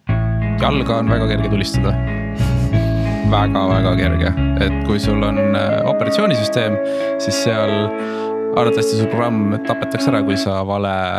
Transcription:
0.09 0.60 A1 medium
0.09 2.73 A2 medium
0.09 1.06 E4 medium
0.42 2.07 G#3 soft
0.60 0.86 B1 medium
0.74 1.73 C#4 medium
1.07 1.61 A1 medium
1.07 2.73 E4 medium
1.40 4.03 E3 medium
1.74 2.06 B1 medium
1.74 2.40 C#4 medium
2.06 2.33 A1 medium
2.06 3.05 G#3 medium
2.40 2.66 B1 medium
2.40 3.37 C#4 medium
2.71 3.13 A1 medium
2.71 3.71 E4 medium
3.05 4.70 G#3 medium
3.24 3.50 G#1 medium
3.38 4.37 C#4 medium
3.71 3.97 A1 medium
3.71 6.34 E4 medium
4.03 4.30 E2 medium
4.03 7.53 E3 medium
4.37 4.90 C#2 medium
4.37 5.03 C#4 medium
4.70 5.69 G#3 medium
5.03 5.30 G#1 medium
5.03 6.03 C#4 medium
5.36 7.98 A2 medium
5.36 5.71 C#5 loud
5.69 6.68 G#3 medium
5.69 6.68 D#5 loud
6.03 7.31 C#4 medium
6.35 6.99 E4 medium
6.68 7.70 C#5 loud
7.00 7.65 E4 medium
7.33 8.64 C#4 medium
7.67 8.98 E4 medium
7.67 9.65 A4 medium
7.99 10.46 A2 medium
8.65 9.96 C#4 medium
8.99 9.64 E4 medium
9.65 10.29 E4 medium
9.98 10.46 C#4 medium
10.30 10.46 E4 medium

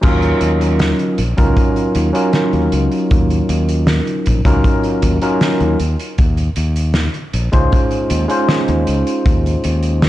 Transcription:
0.01 0.33 D#2 loud
0.01 1.17 F#3 loud
0.01 1.18 C#4 medium
0.01 1.18 D#4 medium
0.01 1.18 F4 medium
0.01 1.19 A#4 loud
0.01 kick loud
0.01 closed hi-hat medium
0.01 crash medium
0.22 closed hi-hat soft
0.41 0.92 D#2 medium
0.41 closed hi-hat loud
0.61 closed hi-hat medium
0.79 snare loud
0.79 closed hi-hat medium
0.99 closed hi-hat soft
1.18 1.33 A#1 medium
1.18 closed hi-hat loud
1.37 1.53 C#2 medium
1.37 2.10 F#3 medium
1.37 2.10 C#4 medium
1.37 2.10 D#4 medium
1.37 2.10 F4 medium
1.37 2.10 A#4 loud
1.37 kick loud
1.37 closed hi-hat medium
1.57 kick loud
1.57 closed hi-hat medium
1.76 closed hi-hat soft
1.95 2.10 D#2 medium
1.95 closed hi-hat medium
2.13 4.40 F#3 medium
2.13 4.40 C#4 medium
2.13 4.40 D#4 medium
2.13 4.41 F4 medium
2.13 4.41 A#4 medium
2.13 closed hi-hat medium
2.33 snare loud
2.33 closed hi-hat medium
2.53 2.68 D#2 loud
2.53 closed hi-hat soft
2.72 2.87 C#2 medium
2.72 closed hi-hat medium
2.91 closed hi-hat medium
3.11 3.40 D#2 loud
3.11 kick loud
3.11 closed hi-hat medium
3.30 closed hi-hat soft
3.49 4.00 D#2 medium
3.49 closed hi-hat medium
3.69 closed hi-hat medium
3.87 snare loud
3.87 closed hi-hat medium
4.07 closed hi-hat soft
4.26 4.41 A#1 medium
4.26 kick medium
4.26 closed hi-hat medium
4.45 4.60 C#2 medium
4.45 5.17 F#3 medium
4.45 5.17 C#4 medium
4.45 5.17 D#4 medium
4.45 5.18 F4 medium
4.45 5.18 A#4 loud
4.45 kick loud
4.45 closed hi-hat medium
4.64 kick loud
4.64 closed hi-hat medium
4.83 closed hi-hat soft
5.02 5.18 D#2 loud
5.02 kick medium
5.02 closed hi-hat loud
5.22 5.77 F#3 medium
5.22 5.77 C#4 medium
5.22 5.77 D#4 medium
5.22 5.78 F4 medium
5.22 5.78 A#4 loud
5.22 closed hi-hat medium
5.41 snare loud
5.41 closed hi-hat medium
5.60 5.75 D#2 loud
5.60 closed hi-hat soft
5.80 5.95 D#2 medium
5.80 closed hi-hat loud
6.00 closed hi-hat medium
6.18 6.48 D#2 loud
6.18 kick loud
6.18 closed hi-hat medium
6.37 closed hi-hat soft
6.56 7.07 D#2 medium
6.56 closed hi-hat loud
6.76 closed hi-hat medium
6.94 snare loud
6.94 closed hi-hat medium
7.14 closed hi-hat soft
7.33 7.48 A#1 medium
7.33 closed hi-hat loud
7.52 7.68 C#2 medium
7.52 8.25 G#3 medium
7.52 8.25 C#4 medium
7.52 8.25 D#4 medium
7.52 8.25 F4 medium
7.52 8.25 C5 loud
7.52 kick loud
7.52 closed hi-hat medium
7.72 kick loud
7.72 closed hi-hat medium
7.91 closed hi-hat soft
8.10 8.25 D#2 loud
8.10 closed hi-hat loud
8.28 10.08 G#3 medium
8.28 10.08 C#4 medium
8.28 10.08 D#4 medium
8.28 10.08 F4 medium
8.28 10.08 C5 medium
8.28 closed hi-hat medium
8.49 snare loud
8.49 closed hi-hat medium
8.68 8.83 D#2 loud
8.68 closed hi-hat soft
8.87 9.02 C#2 medium
8.87 closed hi-hat loud
9.07 closed hi-hat medium
9.26 9.55 D#2 loud
9.26 kick loud
9.26 closed hi-hat medium
9.46 closed hi-hat medium
9.64 10.08 D#2 medium
9.64 closed hi-hat loud
9.83 closed hi-hat medium
10.02 snare loud
10.02 closed hi-hat medium

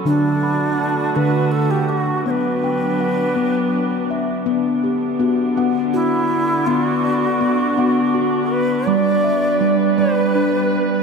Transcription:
0.00 0.42 B5 medium
0.05 1.01 D3 medium
0.05 2.24 D3 medium
0.05 2.24 A3 medium
0.05 0.79 D4 medium
0.05 1.17 D4 medium
0.05 2.24 F#4 medium
0.43 1.53 B5 medium
0.80 1.90 A5 medium
1.16 2.11 D3 medium
1.16 1.90 D4 medium
1.16 1.53 B4 medium
1.51 1.72 A4 medium
1.71 1.90 G4 medium
1.89 2.26 F#4 medium
1.89 2.63 F#5 medium
2.25 4.44 F#3 medium
2.25 4.44 B3 medium
2.25 3.21 B3 medium
2.25 4.44 D4 medium
2.25 2.31 C#5 medium
2.30 4.06 B4 medium
2.64 3.74 G5 medium
3.00 4.10 F#5 soft
3.36 4.31 B3 medium
4.11 4.84 E5 medium
4.45 8.83 D3 medium
4.45 8.83 B3 medium
4.45 5.10 B3 medium
4.45 11.03 D4 medium
4.84 5.94 G4 medium
5.20 5.52 B3 medium
5.20 5.93 F#4 medium
5.57 6.52 B3 medium
5.57 6.68 F#5 medium
5.94 6.68 E4 medium
5.94 6.67 F#4 medium
6.67 7.31 B3 medium
6.67 6.86 F4 medium
6.86 8.53 F#4 medium
7.04 8.14 D5 medium
7.41 7.73 B3 medium
7.41 8.13 F#4 medium
7.77 8.73 B3 loud
7.77 8.88 F#5 medium
8.14 8.88 F#4 medium
8.52 8.89 B4 medium
8.86 11.03 G3 medium
8.86 9.51 G3 loud
8.86 11.03 B4 medium
8.86 10.00 D5 loud
9.24 10.35 E5 medium
9.61 9.93 G3 medium
9.61 10.34 D4 medium
9.98 10.93 G3 medium
9.98 10.81 B4 medium
9.98 11.03 D5 medium
10.35 11.03 D4 medium

